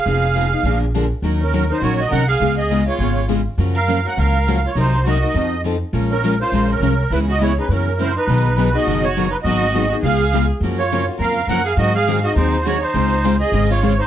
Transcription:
X:1
M:4/4
L:1/8
Q:"Swing" 1/4=205
K:Db
V:1 name="Accordion"
f4- f z3 | z B2 c d e g f- | f e2 d3 z2 | z f2 g f3 d |
c2 e4 z2 | z B2 c2 B3 | _c e d c B2 =c _c- | _c3 ^d2 _d2 =B |
e3 e f3 z | z d2 z f2 g f | e f2 e c2 d c- | c3 e2 d2 c |]
V:2 name="Violin"
A4- A z3 | z D2 E G G B A- | A A2 F3 z2 | z B2 B B3 F |
E2 G2 z4 | z D2 F2 D3 | _F G F E D2 F E- | E3 ^F2 F2 ^D |
G3 G A3 z | z F2 z B2 B A | G A2 G E2 G E- | E3 A2 F2 E |]
V:3 name="Steel-string acoustic guitar"
[F,_CEA] z [F,CEA] [CEA] [=D,F,B,=DA] z [D,F,B,DA] z | [E,G,DEB] z [E,G,DEB] [DEB] [E,G,DEB] z [E,G,DEB] z | [D,A,_CFA] z [D,A,CFA] [CFA] [D,A,CFA] z [D,A,CFA] z | [D,F,B,DG] z [D,F,B,DG] [B,DG] [D,F,B,DG] z [D,F,B,DG] z |
[C,G,B,EB] z [C,G,B,EB] [B,EB] [F,CE=A] z [F,CEA] z | [F,A,DFB] z [F,A,DFB] [DFB] [F,A,DFB] z [F,A,DFB] z | [D,_F,_CDA] z [D,F,CDA] [CDA] [D,F,B,DG] z [D,F,B,DG] z | [=B,,^D,^F,=B,^D^G] z [B,,D,F,B,DG] [F,B,DG] [B,,D,F,B,DG] z [B,,D,F,B,DG] z |
[E,G,_CEA] z [E,G,CEA] [CEA] [D,A,CFA] z [D,A,CFA] z | [D,F,B,DG] z [D,F,B,DG] [B,DG] [D,F,B,DG] z [D,F,B,DG] z | [E,G,CEA] z [E,G,CEA] [CEA] [E,G,CEA] z [E,G,CEA] z | [D,A,CFA] z [D,A,CFA] [CFA] [D,A,CFA] z [D,A,CFA] z |]
V:4 name="Steel-string acoustic guitar"
[F,_CEA] z [F,CEA] z [=D,F,B,=DA] z [D,F,B,DA] z | [E,G,DEB] z [E,G,DEB] z [E,G,DEB] z [E,G,DEB] z | [D,A,_CFA] z [D,A,CFA] z [D,A,CFA] z [D,A,CFA] z | [G,B,DFB] z [G,B,DFB] z [G,B,DFB] z [G,B,DFB] z |
[C,G,B,EB] z [C,G,B,EB] z [F,CE=A] z [F,CEA] z | [F,A,DFB] z [F,A,DFB] z [F,A,DFB] z [F,A,DFB] z | [D,A,_C_FA] z [D,A,CFA] z [G,DFB] z [G,DFB] z | [=B,,^D,^F,=B,^D^G] z [B,,D,F,B,DG] z [B,,D,F,B,DG] z [B,,D,F,B,DG] z |
[E,G,_CEA] z [E,G,CEA] z [D,A,CFA] z [D,A,CFA] z | [G,B,DFB] z [G,B,DFB] z [G,B,DFB] z [G,B,DFB] z | [E,G,CEA] z [E,G,CEA] z [E,G,CEA] z [E,G,CEA] z | [D,A,CFA] z [D,A,CFA] z [D,A,CFA] z [D,A,CFA] z |]
V:5 name="Upright bass" clef=bass
F,,,4 B,,,4 | E,,4 B,,,2 C,,2 | D,,4 A,,,4 | G,,4 D,,4 |
C,,4 F,,4 | B,,,4 B,,,2 C,,2 | D,,4 G,,4 | =B,,,4 ^F,,,4 |
A,,,4 D,,4 | G,,4 F,,2 G,,2 | A,,4 E,,4 | D,,4 A,,,4 |]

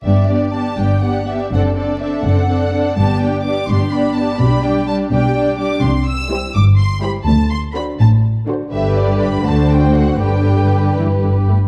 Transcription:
X:1
M:6/8
L:1/8
Q:3/8=83
K:G
V:1 name="Violin section"
e d a g f e | f d e f3 | a g d' c' b a | b g a g2 d' |
c' e'2 d' c' b | a c' b a z2 | e d b a g f | g3 z3 |]
V:2 name="Violin section"
[Gd] [Gd] [Gd] [Gd] [Gd] [Gd] | [Ad] [Ad] [Ad] [Ad] [Ad] [Ad] | [Gd] [Gd] [Gd] [Gd] [Gd] [Gd] | [Gd] [Gd] [Gd] [Gd] [Gd] [Gd] |
z2 [Gc] z2 [Gc] | z2 [Fc] z2 [Fc] | [GB]3 [Fc]3 | [GB]4- [GB] z |]
V:3 name="Viola section"
[B,D] [B,D] [B,D] [B,D] [B,D] [B,D] | [CD] [CD] [CD] [CD] [CD] [CD] | [B,D] [B,D] [B,D] [B,D] [B,D] [B,D] | [G,D] [G,D] [G,D] [G,D] [G,D] [G,D] |
z2 [G,E] z2 [G,E] | z2 [D,D] z2 [D,D] | [D,D]3 [D,D]3 | [D,D]3 E, D, A, |]
V:4 name="Cello section" clef=bass
G,,3 G,,3 | F,,3 F,,3 | G,,3 G,,3 | B,,3 B,,3 |
C,3 G,,3 | D,,3 A,,3 | G,,3 D,,3 | G,,4- G,, z |]
V:5 name="Double bass section" clef=bass
G,,,3 G,,,3 | F,,,3 F,,,3 | G,,,3 G,,,3 | B,,,3 B,,,3 |
C,,3 G,,,3 | D,,3 A,,,3 | G,,,3 D,,3 | G,,,4- G,,, z |]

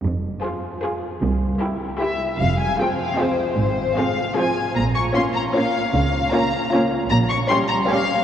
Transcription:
X:1
M:3/4
L:1/8
Q:1/4=153
K:Fm
V:1 name="Violin section"
z2 c2 c2 | z2 B2 [B=e]2 | f a g f c2 | c2 f2 a2 |
b d' c' b f2 | f2 b2 z2 | b d' c' b f2 |]
V:2 name="Violin section"
z2 A2 A2 | z2 G2 G2 | z2 [FA]2 [FA]2 | z2 [FA]2 [FA]2 |
z2 [Fd]2 [Fd]2 | z2 [Fd]2 [Fd]2 | z2 [Gd]2 [Gd]2 |]
V:3 name="Viola section"
z2 F2 F2 | z2 =E2 E2 | z2 [F,C]2 [F,C]2 | z2 [F,C]2 [F,C]2 |
z2 [B,D]2 [B,D]2 | z2 [B,D]2 [B,D]2 | z2 [G,D]2 [G,D]2 |]
V:4 name="Cello section" clef=bass
F,,2 z4 | C,,2 z4 | F,,2 z4 | A,,2 z4 |
B,,2 z4 | D,2 z4 | B,,2 z4 |]
V:5 name="Double bass section" clef=bass
F,,,2 z4 | C,,2 z4 | F,,,2 z4 | A,,,2 z4 |
B,,,2 z4 | D,,2 z4 | B,,,2 z4 |]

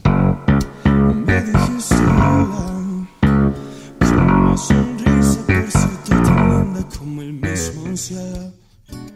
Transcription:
X:1
M:4/4
L:1/16
Q:"Swing 16ths" 1/4=114
K:F#
V:1 name="Slap bass" clef=bass
F,,,2 z C,, z2 C,,2 z F,, z F,,, z2 A,,, E,,, | F,,,2 z6 C,,2 z4 A,,, E,,, | F,,,2 z C,, z2 C,,2 z F,, z F,,, z2 A,,, E,,, | F,,,2 z6 F,, =E,, z E,, F,, F,,, z ^E,,, |]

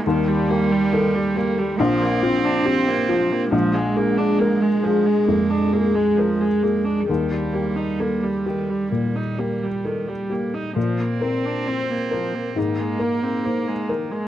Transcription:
X:1
M:4/4
L:1/16
Q:1/4=68
K:Bb
V:1 name="Felt piano"
E,,2 G2 A2 G2 B,,,2 F2 G2 F2 | B,,,2 _A2 B2 A2 F,,2 A2 B2 A2 | E,,2 G2 A2 G2 B,,2 G2 A2 G2 | B,,2 B2 c2 B2 _A,,2 B2 c2 B2 |]
V:2 name="Viola"
E, G, B, G, E, G, B, G, F, B, C D C B, F, B, | F, _A, B, D B, A, F, A, B, D B, A, F, A, B, D | E, G, B, E B, G, E, G, B, E B, G, E, G, B, E | F, B, C D C B, F, B, E, _A, B, C B, A, E, A, |]
V:3 name="Cello"
G,8 C8 | _A,16 | G,16 | C8 B,8 |]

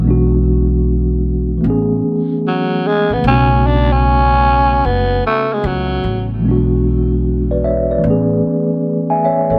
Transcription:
X:1
M:4/4
L:1/16
Q:"Swing 16ths" 1/4=75
K:Bdor
V:1 name="Tine electric piano"
z16 | z16 | z4 z [Bd] [ce] [Bd]2 z4 [eg] [ce] [Ac] |]
V:2 name="Tine electric piano"
[E,G,B,DF]8 [E,A,B,CG]8 | [C,A,B,CF]16 | [E,G,B,DF]8 [E,A,B,CG]8 |]
V:3 name="Tenor saxophone"
z12 F,2 G, B, | C2 D C4- C B,2 A, G, F,3 z | z16 |]
V:4 name="Upright bass" clef=bass
B,,,8 A,,,2 z4 z A,,, | B,,,8 F,,,2 z2 C,,2 A,,,2 | B,,,8 A,,,2 z4 z A,,, |]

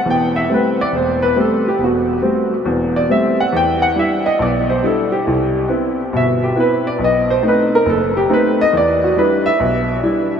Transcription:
X:1
M:4/4
L:1/8
Q:"Swing" 1/4=138
K:Em
V:1 name="Grand piano"
g e B d c B A G | F3 z2 d e f | g f e ^d =d c A G- | G2 z2 e G B d |
^d c B ^A =A G B d | d F B e2 z3 |]
V:2 name="Grand piano"
[E,,,E,,]2 [G,A,C] z E,,,2 [G,A,C] z | E,,,2 [G,A,C] z [E,,,E,,]2 [G,A,C] z | E,,2 [G,DE] z B,,,2 [G,DE] z | C,,2 [B,CE] z [G,,,B,,]2 [B,CE] z |
B,,,2 [A,B,C^D] z F,,,2 [A,B,CD] z | E,,2 [G,DE] z B,,,2 [G,DE] z |]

